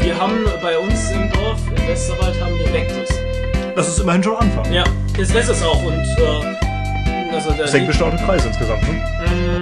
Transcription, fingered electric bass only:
0, 0, Header, 1, 2, 480
1, 0, Start_track
1, 0, Tempo, 879765
1, 1212, Time_signature, 4, 2, 24, 8
1, 5235, End_track
2, 0, Start_track
2, 0, Title_t, "Fingered electric bass"
2, 0, Program_c, 0, 33
2, 494, Note_on_c, 0, 29, 97
2, 707, Note_off_c, 0, 29, 0
2, 739, Note_on_c, 0, 28, 96
2, 1165, Note_off_c, 0, 28, 0
2, 1215, Note_on_c, 0, 31, 110
2, 1428, Note_off_c, 0, 31, 0
2, 1455, Note_on_c, 0, 29, 94
2, 1566, Note_off_c, 0, 29, 0
2, 1696, Note_on_c, 0, 28, 90
2, 1909, Note_off_c, 0, 28, 0
2, 2409, Note_on_c, 0, 33, 91
2, 2625, Note_off_c, 0, 33, 0
2, 2657, Note_on_c, 0, 31, 100
2, 3084, Note_off_c, 0, 31, 0
2, 3136, Note_on_c, 0, 36, 116
2, 3349, Note_off_c, 0, 36, 0
2, 3375, Note_on_c, 0, 33, 92
2, 3486, Note_off_c, 0, 33, 0
2, 3617, Note_on_c, 0, 31, 93
2, 3829, Note_off_c, 0, 31, 0
2, 4335, Note_on_c, 0, 29, 94
2, 4549, Note_off_c, 0, 29, 0
2, 4582, Note_on_c, 0, 28, 93
2, 5008, Note_off_c, 0, 28, 0
2, 5058, Note_on_c, 0, 31, 101
2, 5235, Note_off_c, 0, 31, 0
2, 5235, End_track
0, 0, End_of_file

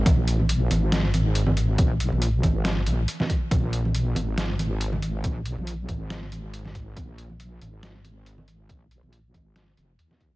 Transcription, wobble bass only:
0, 0, Header, 1, 2, 480
1, 0, Start_track
1, 0, Tempo, 431655
1, 66, Time_signature, 4, 2, 24, 8
1, 11518, End_track
2, 0, Start_track
2, 0, Title_t, "Wobble bass"
2, 0, Program_c, 0, 39
2, 66, Note_on_c, 0, 34, 96
2, 772, Note_off_c, 0, 34, 0
2, 784, Note_on_c, 0, 32, 88
2, 1971, Note_off_c, 0, 32, 0
2, 1986, Note_on_c, 0, 34, 100
2, 2342, Note_off_c, 0, 34, 0
2, 2358, Note_on_c, 0, 34, 95
2, 2692, Note_off_c, 0, 34, 0
2, 2706, Note_on_c, 0, 32, 85
2, 3185, Note_on_c, 0, 34, 96
2, 3202, Note_off_c, 0, 32, 0
2, 3408, Note_off_c, 0, 34, 0
2, 3905, Note_on_c, 0, 34, 95
2, 4612, Note_off_c, 0, 34, 0
2, 4628, Note_on_c, 0, 32, 83
2, 5813, Note_off_c, 0, 32, 0
2, 5827, Note_on_c, 0, 34, 100
2, 6182, Note_off_c, 0, 34, 0
2, 6197, Note_on_c, 0, 34, 96
2, 6531, Note_off_c, 0, 34, 0
2, 6546, Note_on_c, 0, 32, 84
2, 7732, Note_off_c, 0, 32, 0
2, 7745, Note_on_c, 0, 34, 100
2, 8452, Note_off_c, 0, 34, 0
2, 8463, Note_on_c, 0, 32, 88
2, 9651, Note_off_c, 0, 32, 0
2, 9667, Note_on_c, 0, 34, 90
2, 10022, Note_off_c, 0, 34, 0
2, 10040, Note_on_c, 0, 34, 87
2, 10372, Note_off_c, 0, 34, 0
2, 10387, Note_on_c, 0, 32, 87
2, 10862, Note_off_c, 0, 32, 0
2, 10868, Note_on_c, 0, 29, 89
2, 11090, Note_off_c, 0, 29, 0
2, 11106, Note_on_c, 0, 39, 99
2, 11518, Note_off_c, 0, 39, 0
2, 11518, End_track
0, 0, End_of_file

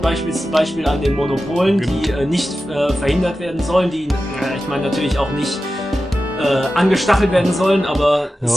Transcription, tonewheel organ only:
0, 0, Header, 1, 2, 480
1, 0, Start_track
1, 0, Key_signature, 1, "major"
1, 0, Tempo, 506757
1, 33, Time_signature, 4, 2, 24, 8
1, 7655, End_track
2, 0, Start_track
2, 0, Title_t, "Tonewheel organ"
2, 0, Program_c, 0, 16
2, 34, Note_on_c, 0, 52, 57
2, 39, Note_on_c, 0, 55, 53
2, 44, Note_on_c, 0, 59, 59
2, 44, Note_on_c, 0, 64, 68
2, 46, Note_on_c, 0, 71, 98
2, 47, Note_on_c, 0, 67, 72
2, 780, Note_off_c, 0, 52, 0
2, 783, Note_off_c, 0, 55, 0
2, 785, Note_off_c, 0, 59, 0
2, 829, Note_on_c, 0, 69, 84
2, 847, Note_off_c, 0, 71, 0
2, 908, Note_off_c, 0, 69, 0
2, 965, Note_off_c, 0, 64, 0
2, 966, Note_off_c, 0, 67, 0
2, 998, Note_on_c, 0, 45, 55
2, 1004, Note_on_c, 0, 55, 49
2, 1009, Note_on_c, 0, 61, 62
2, 1009, Note_on_c, 0, 64, 58
2, 1010, Note_on_c, 0, 67, 82
2, 1353, Note_off_c, 0, 45, 0
2, 1356, Note_off_c, 0, 55, 0
2, 1360, Note_off_c, 0, 61, 0
2, 1929, Note_off_c, 0, 64, 0
2, 1956, Note_on_c, 0, 50, 55
2, 1962, Note_on_c, 0, 54, 51
2, 1966, Note_on_c, 0, 62, 52
2, 1967, Note_on_c, 0, 57, 58
2, 1969, Note_on_c, 0, 66, 77
2, 1996, Note_off_c, 0, 67, 0
2, 2704, Note_off_c, 0, 50, 0
2, 2707, Note_off_c, 0, 54, 0
2, 3670, Note_off_c, 0, 62, 0
2, 3672, Note_off_c, 0, 57, 0
2, 3672, Note_off_c, 0, 66, 0
2, 7655, End_track
0, 0, End_of_file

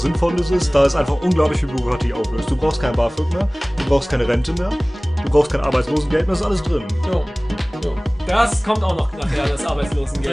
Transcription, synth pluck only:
0, 0, Header, 1, 2, 480
1, 0, Start_track
1, 0, Key_signature, 5, "minor"
1, 0, Tempo, 465116
1, 635, Time_signature, 4, 2, 24, 8
1, 10598, End_track
2, 0, Start_track
2, 0, Title_t, "Synth pluck"
2, 0, Program_c, 0, 84
2, 58, Note_on_c, 0, 63, 100
2, 88, Note_off_c, 0, 63, 0
2, 298, Note_on_c, 0, 56, 100
2, 328, Note_off_c, 0, 56, 0
2, 538, Note_on_c, 0, 56, 102
2, 568, Note_off_c, 0, 56, 0
2, 779, Note_on_c, 0, 51, 76
2, 824, Note_off_c, 0, 51, 0
2, 1019, Note_on_c, 0, 56, 78
2, 1064, Note_off_c, 0, 56, 0
2, 1259, Note_on_c, 0, 63, 98
2, 1289, Note_off_c, 0, 63, 0
2, 1498, Note_on_c, 0, 56, 101
2, 1528, Note_off_c, 0, 56, 0
2, 1738, Note_on_c, 0, 56, 102
2, 1768, Note_off_c, 0, 56, 0
2, 1978, Note_on_c, 0, 51, 76
2, 2023, Note_off_c, 0, 51, 0
2, 2218, Note_on_c, 0, 56, 79
2, 2264, Note_off_c, 0, 56, 0
2, 2458, Note_on_c, 0, 63, 99
2, 2488, Note_off_c, 0, 63, 0
2, 2699, Note_on_c, 0, 56, 102
2, 2729, Note_off_c, 0, 56, 0
2, 2937, Note_on_c, 0, 56, 102
2, 2968, Note_off_c, 0, 56, 0
2, 3177, Note_on_c, 0, 51, 71
2, 3223, Note_off_c, 0, 51, 0
2, 3418, Note_on_c, 0, 56, 76
2, 3463, Note_off_c, 0, 56, 0
2, 3658, Note_on_c, 0, 63, 102
2, 3688, Note_off_c, 0, 63, 0
2, 3897, Note_on_c, 0, 51, 76
2, 3928, Note_off_c, 0, 51, 0
2, 4138, Note_on_c, 0, 54, 101
2, 4183, Note_off_c, 0, 54, 0
2, 4235, Note_on_c, 0, 56, 76
2, 4302, Note_off_c, 0, 56, 0
2, 4378, Note_on_c, 0, 54, 73
2, 4408, Note_off_c, 0, 54, 0
2, 4619, Note_on_c, 0, 56, 77
2, 4664, Note_off_c, 0, 56, 0
2, 4859, Note_on_c, 0, 63, 104
2, 4889, Note_off_c, 0, 63, 0
2, 5099, Note_on_c, 0, 56, 95
2, 5129, Note_off_c, 0, 56, 0
2, 5338, Note_on_c, 0, 56, 104
2, 5368, Note_off_c, 0, 56, 0
2, 5579, Note_on_c, 0, 51, 75
2, 5624, Note_off_c, 0, 51, 0
2, 5819, Note_on_c, 0, 56, 76
2, 5864, Note_off_c, 0, 56, 0
2, 6058, Note_on_c, 0, 63, 102
2, 6088, Note_off_c, 0, 63, 0
2, 6298, Note_on_c, 0, 56, 103
2, 6328, Note_off_c, 0, 56, 0
2, 6538, Note_on_c, 0, 56, 99
2, 6568, Note_off_c, 0, 56, 0
2, 6778, Note_on_c, 0, 51, 76
2, 6824, Note_off_c, 0, 51, 0
2, 7018, Note_on_c, 0, 56, 75
2, 7063, Note_off_c, 0, 56, 0
2, 7257, Note_on_c, 0, 63, 98
2, 7288, Note_off_c, 0, 63, 0
2, 7498, Note_on_c, 0, 56, 101
2, 7528, Note_off_c, 0, 56, 0
2, 7738, Note_on_c, 0, 56, 103
2, 7768, Note_off_c, 0, 56, 0
2, 7978, Note_on_c, 0, 51, 78
2, 8023, Note_off_c, 0, 51, 0
2, 8218, Note_on_c, 0, 56, 76
2, 8263, Note_off_c, 0, 56, 0
2, 8458, Note_on_c, 0, 63, 103
2, 8488, Note_off_c, 0, 63, 0
2, 8698, Note_on_c, 0, 56, 103
2, 8728, Note_off_c, 0, 56, 0
2, 8938, Note_on_c, 0, 56, 99
2, 8968, Note_off_c, 0, 56, 0
2, 9178, Note_on_c, 0, 51, 74
2, 9223, Note_off_c, 0, 51, 0
2, 9418, Note_on_c, 0, 56, 80
2, 9463, Note_off_c, 0, 56, 0
2, 9658, Note_on_c, 0, 63, 102
2, 9688, Note_off_c, 0, 63, 0
2, 9897, Note_on_c, 0, 56, 103
2, 9928, Note_off_c, 0, 56, 0
2, 10137, Note_on_c, 0, 56, 103
2, 10168, Note_off_c, 0, 56, 0
2, 10377, Note_on_c, 0, 51, 78
2, 10423, Note_off_c, 0, 51, 0
2, 10598, End_track
0, 0, End_of_file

